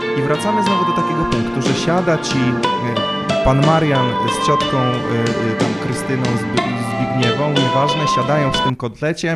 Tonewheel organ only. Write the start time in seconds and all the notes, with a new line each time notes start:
Already playing: A#3 D5 F5 G#5
2.64 A4 G5 B5
6.58 C4 G4 E5
8.54 A5